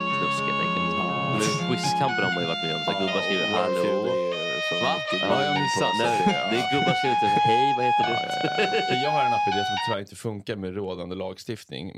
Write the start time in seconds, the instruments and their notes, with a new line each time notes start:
Already playing: steel-string acoustic guitar G#3, fiddle C#5
0.10 steel-string acoustic guitar C#3 G#4
0.37 steel-string acoustic guitar G#3
0.60 steel-string acoustic guitar F3 C#4
0.85 steel-string acoustic guitar G#4
1.08 steel-string acoustic guitar C#3
1.35 steel-string acoustic guitar G#3
1.59 steel-string acoustic guitar F3, fiddle F5
1.83 steel-string acoustic guitar C#4, fiddle G#5
2.08 fiddle F#5
2.32 fiddle F5
3.07 fiddle D#5
3.57 fiddle C5
4.06 fiddle C5
4.32 fiddle D#5
5.07 fiddle D#5
5.30 fiddle F#5
5.55 fiddle A#5
5.81 fiddle A#5
6.05 fiddle G#5
6.29 fiddle F5
6.55 fiddle F#5
7.04 fiddle G#5
7.78 fiddle G#5
8.03 fiddle F#5
8.28 fiddle F#5
9.04 fiddle G#5
9.52 fiddle F#5
9.77 fiddle A#5